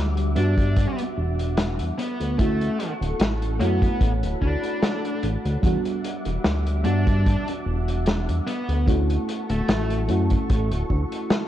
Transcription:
Already playing: D2 G3 B3 D4 F#4 E5 F#5 D6
0.17 closed hi-hat
0.35 G2 G3 B3 D4 F#4, closed hi-hat
0.58 kick, closed hi-hat
0.76 kick, closed hi-hat
0.98 closed hi-hat
1.18 E1
1.39 closed hi-hat
1.57 snare, closed hi-hat
1.79 E2, closed hi-hat
1.98 B3 A4 C#6, closed hi-hat
2.20 D2, closed hi-hat
2.37 A3 C#4 E4 F#4, kick, closed hi-hat
2.61 closed hi-hat
2.80 closed hi-hat
3.01 D1, closed hi-hat
3.20 A1, snare, closed hi-hat
3.42 closed hi-hat
3.59 F#2 A3 B3 E4 F#4 C#5 B5, closed hi-hat
3.82 kick, closed hi-hat
4.01 A1, kick, closed hi-hat
4.23 D1, closed hi-hat
4.42 D2 D4, kick
4.63 closed hi-hat
4.83 snare, closed hi-hat
5.05 closed hi-hat
5.23 A1, closed hi-hat
5.45 D2, closed hi-hat
5.62 E2 G3 B3 D4 F#4 E5 D6, kick, closed hi-hat
5.85 closed hi-hat
6.04 closed hi-hat
6.25 E1, closed hi-hat
6.44 D2, snare, closed hi-hat
6.66 closed hi-hat
6.83 G2 G3 B3 D4 F#4, closed hi-hat
7.07 kick, closed hi-hat
7.26 kick, closed hi-hat
7.48 closed hi-hat
7.66 E1
7.88 closed hi-hat
8.06 snare, closed hi-hat
8.28 E2, closed hi-hat
8.47 B3 A4 C#6, closed hi-hat
8.69 D2, closed hi-hat
8.86 A3 C#4 E4 F#4, kick, closed hi-hat
9.10 closed hi-hat
9.29 closed hi-hat
9.50 D1 A3, closed hi-hat
9.68 A1, snare, closed hi-hat
9.90 closed hi-hat
10.08 F#2 A3 C#4 E4 F#4, closed hi-hat
10.30 kick, closed hi-hat
10.50 A1, kick, closed hi-hat
10.71 D1, closed hi-hat
10.90 D2, kick
11.12 closed hi-hat
11.30 snare, closed hi-hat

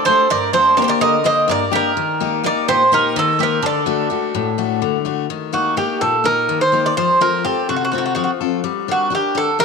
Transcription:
Already playing: D3
0.05 A3 D4 G4 A4 C5
0.30 G2 A#4 D5
0.53 A#3 D4 G4 A4 C5
0.77 A#3 D4 G4 A#4 D5
0.82 A4 C5
0.88 A#4 D5
1.01 D3 A#4 D#5
1.24 A#3 D4 G4 C5 D#5
1.48 G2 A#4 D5
1.72 A#3 D4 G4 A#4
1.97 D#3
2.20 A#3 D#4 G4
2.44 A#3 D#4 G4 A#4 D5
2.68 A#2 G4 C5
2.92 A#3 D#4 G4 A#4
3.16 D#3 D#4 A4
3.39 A#3 D#4 G4
3.43 A#4
3.62 D3 A4 D5
3.86 A3 D4 F#4
4.10 A3 D4 F#4
4.35 A2
4.58 A3 D4 F#4
4.82 D3
5.05 A3 D4 F#4
5.30 D#3
5.53 A#3 D#4 F#4 G4
5.77 A#3 D#4 G4
6.01 A#2 A4
6.24 A#3 D#4 G4 A#4
6.49 D#3
6.61 C5
6.72 A#3 D#4 G4
6.86 D5
6.97 F3 C5
7.21 C4 F4 A4 A#4
7.45 C4 F4 G4 A4
7.69 C3 F#4
7.76 F#4
7.85 F#4
7.92 C4 F4 F#4 A4
7.98 F#4
8.06 F#4
8.15 F3 F#4
8.24 F#4
8.41 C4 F4 A4
8.64 G3
8.88 D4 F#4 G4 A#4
9.10 D4 G4 A#4
9.15 G4
9.35 D3 A4
9.59 D4 G4 A#4

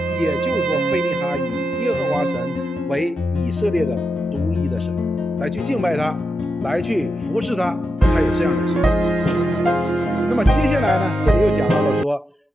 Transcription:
Already playing: F2 F3 D#4 C5
0.11 G#3
0.31 D#4
0.52 G#3
0.72 C#3
0.93 F3
1.12 C#4
1.34 C4
1.53 C#4 C5
1.73 C4
1.93 C#3
2.14 F3
2.35 C#4
2.55 C4
2.76 C#4
2.97 C4
3.16 F2
3.35 F3
3.56 D#4
3.76 A3
3.97 D#4
4.16 A3
4.35 F2
4.55 F3
4.77 D#4
4.97 A3
5.17 D#4
5.37 A3
5.57 A#2 F3 G#3 C#4 G#4
5.78 F3
5.99 C#4
6.19 G#3
6.39 C#4
6.61 G#3
6.79 A#2
7.00 F3
7.22 C#4
7.42 G#3
7.64 C#4
7.83 G#3
8.01 F2 F3 G#3 D#4 F4 G#4 C5, kick, crash
8.43 F3 C4, ride
8.76 C#5
8.83 G#3 G#4 C5 D#5, kick, ride
9.23 C3 F4, snare, ride
9.64 C4 G#4 C5 F5, ride
10.05 G#3 D#4, ride
10.45 G#2 D#3 C4 D#4 G5, kick, ride
10.49 C5 D#5
10.86 D#3 C4 F5, ride
11.27 G#3 C4 G#4 D#5, kick, ride
11.66 G#2 C5, snare, ride
11.70 D#4 G4

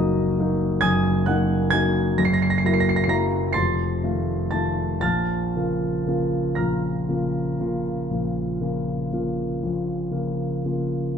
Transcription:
Already playing: F#1 F#2 F#3 A#3 D#4 D#5 A#5 D#6
0.39 F#3 A#3 D#4
0.81 F#1 F#2 G#5 D#6 G#6
1.26 F#3 A#3 D#4 F#5 F#6
1.70 F#3 A#3 D#4 G#5 G#6
2.18 F#1 F#2 A#6
2.25 C7
2.33 A#6
2.42 C7
2.50 A#6
2.58 C7
2.64 F#3 A#3 E4 A#6
2.73 C7
2.80 A#6
2.89 C7
2.96 A#6
3.04 C7
3.08 F#3 A#3 E4 A#5 A#6
3.53 F1 F2 C6 A6 C7
4.03 D#3 A3 F4
4.51 D#3 A3 F4 A5 A6
4.99 A#1 A#2 A5 F6 A6
5.56 C#3 A#3 F4
6.07 C#3 A#3 F4
6.55 A#1 A#2 A#5 F6 A#6
7.09 C#3 A#3 F4
7.60 C#3 A#3 F4
8.10 A#1 A#2
8.61 C#3 A#3 F4
9.13 C#3 A#3 F4
9.63 A#1 A#2
10.11 C#3 A#3 F4
10.65 C#3 A#3 F4

